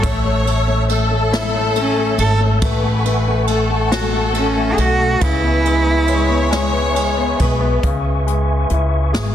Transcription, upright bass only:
0.03 A1
2.18 G#1
2.62 A1
4.78 B1
5.21 C#2
7.40 B1
7.83 C#2
8.71 C#2
9.14 G#1

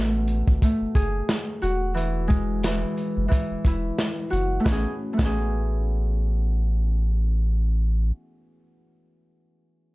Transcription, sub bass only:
Already playing: A1
0.48 G#1
0.81 F#1
0.95 F#1
1.63 E1
3.17 F#1
3.51 E1
3.65 E1
4.32 F#1
4.66 A1
5.19 A1

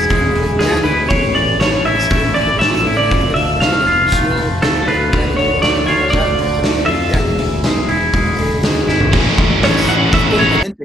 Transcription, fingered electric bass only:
0.10 E1
0.34 E1
0.60 D2
0.84 D2
1.11 A1
1.35 A1
1.60 A1
1.84 A1
2.11 A1
2.35 A1
2.60 A1
2.86 A2
3.11 F1
3.36 D2
3.61 C2
3.86 F1
4.12 F1
4.38 F1
4.63 D2
4.88 D2
5.13 D2
5.37 D2
5.63 D2
5.88 D2
6.14 D2
6.38 D2
6.63 D2
6.88 F2
7.14 E1
7.38 D2
7.63 B1
7.88 E1
8.13 E1
8.37 E1
8.61 D2
8.87 G#1
9.13 A1
9.38 A1
9.60 A1
9.86 A1
10.13 A1
10.37 A1

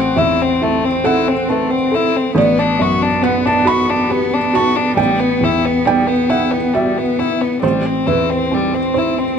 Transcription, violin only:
Already playing: C4
0.18 E4
0.42 C4
0.63 A3
0.85 C4
1.05 E4
1.28 C4
1.49 A3
1.71 C4
1.95 E4
2.16 C4
2.37 B3
2.59 D4
2.81 F#4
3.02 D4
3.23 B3
3.45 D4
3.67 F#4
3.90 D4
4.11 B3
4.34 D4
4.55 F#4
4.76 D4
4.97 G3
5.20 B3
5.44 E4
5.65 B3
5.86 G3
6.07 B3
6.30 E4
6.51 B3
6.74 G3
6.98 B3
7.20 E4
7.41 B3
7.63 G3
7.86 C4
8.07 E4
8.30 C4
8.54 G3
8.75 C4
8.98 E4
9.19 C4

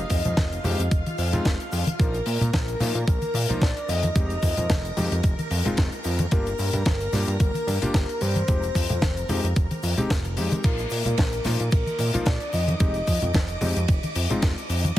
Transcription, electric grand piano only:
0.64 G#3 C4 D#4 G4
1.33 G#3 C4 D#4 F4
1.99 F3 A#3 D#4 F4
2.80 F3 A#3 D#4 F4
3.49 F3 A#3 D#4 F4
4.16 G#3 C4 D#4 G4
4.97 G#3 C4 D#4 G4
5.65 G#3 C4 D#4 F4
6.32 A#3 D4 F4 G4
7.13 A#3 D4 F4 G4
7.82 A#3 D4 F4 G4
8.48 G#3 C4 D#4 G4
9.29 G#3 C4 D#4 G4
9.97 G#3 C4 D#4 G4
10.37 G#3 C4 D#4 G4
10.64 F3 A#3 D#4 F4
11.46 F3 A#3 D#4 F4
12.13 F3 A#3 D#4 F4
12.80 G#3 C4 D#4 G4
13.61 G#3 C4 D#4 G4
14.30 G#3 C4 D#4 F4

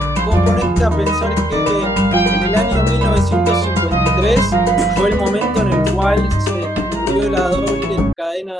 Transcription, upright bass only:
Already playing: A#1
0.31 F2
0.61 F2
0.76 D#2
1.51 A#1
1.96 G1
2.71 C2
3.16 F2
3.91 C2
4.36 G1
5.11 D2
5.56 C2
6.31 G2
6.76 A#1
7.52 A1
7.98 G#1

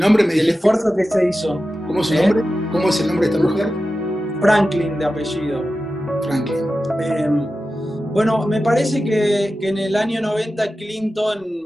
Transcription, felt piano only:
1.11 D#5
2.76 C#5
3.17 B4
4.42 D5
6.08 C#5
6.49 B4
6.68 C#5
6.90 E5
7.10 E5

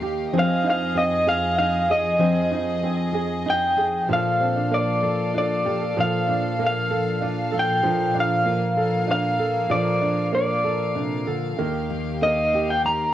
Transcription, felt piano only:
Already playing: A#3
0.02 G4
0.34 C4
0.64 D#4
0.95 C4
1.27 G#4
1.58 D#4
1.90 G#4
2.20 C4
2.51 D#4
2.83 C4
3.14 G#4
3.46 D#4
3.78 G#4
4.09 F3
4.40 C4
4.56 D4
4.71 A#3
5.02 A4
5.34 D4
5.65 G4
5.81 A4
5.97 F3
6.28 D4
6.59 A#3
6.90 A4
7.21 D4
7.51 A4
7.83 F3
8.14 D4
8.45 A#3
8.77 A4
9.08 D4
9.40 A4
9.70 F3
10.01 D4
10.33 A#3
10.64 A4
10.95 D4
11.27 A4
11.59 A#3
12.22 A#3
12.54 G4

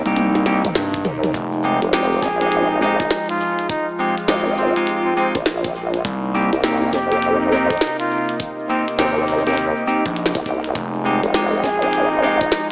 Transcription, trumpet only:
2.22 G#4
2.71 D#4
3.30 F4
3.70 D#4
4.58 C4
5.06 C4
5.16 C4
6.93 G4
7.41 D#4
8.00 F4
8.69 C4
8.99 C4
9.17 C4
11.64 G#4
12.12 D#4

